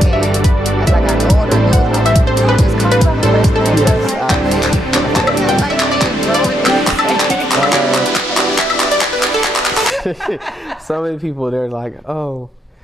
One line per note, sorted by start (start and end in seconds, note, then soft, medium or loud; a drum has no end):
0.00 0.85 G1 loud
0.00 0.85 G3 loud
0.00 0.89 G3 medium
0.00 0.85 D4 medium
0.00 0.89 D4 medium
0.00 0.85 F#4 medium
0.00 0.89 F#4 medium
0.00 0.85 A4 medium
0.00 0.89 A4 medium
0.00 0.88 B4 loud
0.00 0.85 D5 loud
0.00 kick loud
0.00 closed hi-hat medium
0.00 riser medium
0.13 0.39 E5 medium
0.23 closed hi-hat medium
0.34 closed hi-hat medium
0.44 0.80 B4 medium
0.44 kick loud
0.44 closed hi-hat medium
0.66 closed hi-hat medium
0.85 1.49 A1 loud
0.85 1.48 A3 medium
0.85 1.49 C4 medium
0.85 1.50 C4 medium
0.85 1.48 E4 medium
0.85 1.49 G4 medium
0.85 1.49 B4 loud
0.85 1.49 B4 medium
0.85 1.05 E5 loud
0.85 kick loud
0.85 closed hi-hat medium
0.89 1.50 D5 loud
1.09 closed hi-hat medium
1.20 closed hi-hat medium
1.30 kick loud
1.30 closed hi-hat medium
1.49 2.57 A1 loud
1.49 2.56 G3 medium
1.49 2.55 A3 medium
1.49 2.56 C4 medium
1.49 2.56 D4 medium
1.49 2.56 E4 medium
1.49 2.56 G4 medium
1.49 2.56 A4 medium
1.49 2.56 C5 loud
1.49 2.57 C5 medium
1.49 2.57 D5 loud
1.49 2.56 B5 medium
1.49 closed hi-hat medium
1.73 2.00 F#5 medium
1.73 kick medium
1.73 closed hi-hat medium
1.94 closed hi-hat medium
2.06 2.23 E5 medium
2.06 closed hi-hat medium
2.16 kick loud
2.16 closed hi-hat medium
2.27 2.45 C5 medium
2.37 closed hi-hat medium
2.49 2.83 B4 loud
2.58 3.21 A1 loud
2.58 3.20 G3 medium
2.58 2.72 A3 medium
2.58 3.20 C4 medium
2.58 3.20 D4 medium
2.58 2.72 E4 medium
2.58 2.72 G4 medium
2.58 3.20 A4 medium
2.58 3.20 B4 loud
2.58 2.72 B4 medium
2.58 2.72 C5 medium
2.58 2.72 D5 medium
2.58 kick loud
2.58 closed hi-hat medium
2.80 closed hi-hat medium
2.92 3.18 B4 loud
2.92 closed hi-hat medium
3.01 kick loud
3.01 closed hi-hat medium
3.21 4.05 A1 loud
3.21 4.07 G3 loud
3.21 4.06 A3 medium
3.21 4.07 C4 medium
3.21 4.07 D4 medium
3.21 4.07 E4 medium
3.21 4.07 G4 medium
3.21 4.07 A4 medium
3.21 3.50 A4 loud
3.21 4.07 C5 loud
3.21 4.08 C5 medium
3.21 4.08 B5 medium
3.21 closed hi-hat medium
3.25 4.08 D5 medium
3.44 kick loud
3.44 closed hi-hat medium
3.56 3.82 A4 medium
3.66 closed hi-hat medium
3.77 closed hi-hat medium
3.87 4.23 A4 medium
3.87 kick medium
3.87 closed hi-hat medium
4.09 closed hi-hat medium
4.28 4.92 D1 loud
4.28 4.91 D3 medium
4.28 4.92 G3 medium
4.28 4.91 C4 medium
4.28 4.92 C4 medium
4.28 4.92 D4 medium
4.28 4.92 E4 medium
4.28 4.92 G4 medium
4.28 4.92 A4 medium
4.28 4.92 C5 loud
4.28 4.48 G5 loud
4.28 kick loud
4.28 clap soft
4.28 closed hi-hat medium
4.32 4.93 D5 loud
4.51 closed hi-hat medium
4.63 clap soft
4.63 closed hi-hat medium
4.73 kick loud
4.73 closed hi-hat medium
4.92 6.00 D1 loud
4.92 5.98 D3 medium
4.92 5.99 G3 loud
4.92 5.99 C4 medium
4.92 5.99 D4 medium
4.92 5.99 E4 medium
4.92 6.00 G4 medium
4.92 5.99 A4 medium
4.92 6.00 C5 loud
4.92 5.99 D5 loud
4.92 clap medium
4.92 closed hi-hat medium
5.16 5.43 A5 medium
5.16 kick loud
5.16 clap medium
5.16 closed hi-hat medium
5.27 high woodblock medium
5.37 closed hi-hat medium
5.49 5.66 G5 medium
5.49 closed hi-hat medium
5.59 kick medium
5.59 closed hi-hat medium
5.70 5.88 E5 medium
5.80 clap medium
5.80 closed hi-hat medium
5.91 6.26 D5 loud
6.01 6.64 D1 loud
6.01 6.14 D3 medium
6.01 6.63 G3 medium
6.01 6.15 C4 medium
6.01 6.63 C4 medium
6.01 6.63 D4 medium
6.01 6.15 E4 medium
6.01 6.15 G4 medium
6.01 6.63 A4 medium
6.01 6.63 C5 loud
6.01 6.15 D5 loud
6.01 kick loud
6.01 clap medium
6.01 closed hi-hat medium
6.23 closed hi-hat medium
6.34 6.61 D5 loud
6.34 closed hi-hat medium
6.44 kick loud
6.44 closed hi-hat medium
6.64 7.74 D1 loud
6.64 7.70 D3 medium
6.64 7.71 G3 loud
6.64 7.70 C4 medium
6.64 7.71 C4 medium
6.64 7.71 D4 medium
6.64 7.71 E4 medium
6.64 7.71 G4 medium
6.64 7.71 A4 medium
6.64 7.71 D5 loud
6.64 7.72 D5 medium
6.64 6.93 G5 loud
6.64 clap medium
6.64 closed hi-hat medium
6.64 high woodblock medium
6.87 kick loud
6.87 clap medium
6.87 closed hi-hat medium
6.99 7.25 A5 medium
6.99 high woodblock medium
7.09 closed hi-hat medium
7.20 clap medium
7.20 closed hi-hat medium
7.30 7.66 F#5 medium
7.30 kick medium
7.30 closed hi-hat medium
7.51 clap medium
7.51 closed hi-hat medium
7.63 high woodblock medium
7.71 8.35 E1 medium
7.71 8.34 E3 medium
7.71 8.35 G3 medium
7.71 8.34 B3 medium
7.71 8.35 B3 medium
7.71 8.35 D4 medium
7.71 8.35 E4 medium
7.71 8.35 F#4 medium
7.71 8.35 G4 medium
7.71 8.35 B4 loud
7.71 7.91 D5 medium
7.71 8.36 D5 loud
7.71 kick loud
7.71 clap medium
7.71 closed hi-hat medium
7.94 clap medium
7.94 closed hi-hat medium
8.06 closed hi-hat medium
8.16 kick loud
8.16 clap medium
8.16 closed hi-hat medium
8.35 9.42 E1 loud
8.35 9.41 E3 medium
8.35 9.42 G3 loud
8.35 9.41 B3 medium
8.35 9.42 B3 medium
8.35 9.42 D4 medium
8.35 9.42 E4 medium
8.35 9.42 F#4 medium
8.35 9.42 G4 medium
8.35 9.42 D5 loud
8.35 clap medium
8.35 closed hi-hat medium
8.39 9.43 B4 loud
8.58 8.85 E5 loud
8.58 kick loud
8.58 clap medium
8.58 closed hi-hat medium
8.70 high woodblock medium
8.80 clap medium
8.80 closed hi-hat medium
8.91 9.09 D5 medium
8.91 closed hi-hat medium
9.01 kick loud
9.01 clap medium
9.01 closed hi-hat medium
9.13 9.30 B4 medium
9.23 clap medium
9.23 closed hi-hat medium
9.34 9.69 A4 loud
9.43 9.90 E1 loud
9.43 9.57 E3 medium
9.43 9.90 G3 medium
9.43 9.57 B3 medium
9.43 9.90 B3 medium
9.43 9.90 E4 medium
9.43 9.58 F#4 medium
9.43 9.58 G4 medium
9.43 9.90 B4 loud
9.43 9.58 D5 loud
9.43 kick loud
9.43 clap medium
9.43 closed hi-hat medium
9.56 clap medium
9.66 clap medium
9.66 closed hi-hat medium
9.77 9.90 A4 loud
9.77 clap medium
9.77 closed hi-hat medium
9.87 kick loud
9.87 clap loud
9.87 closed hi-hat medium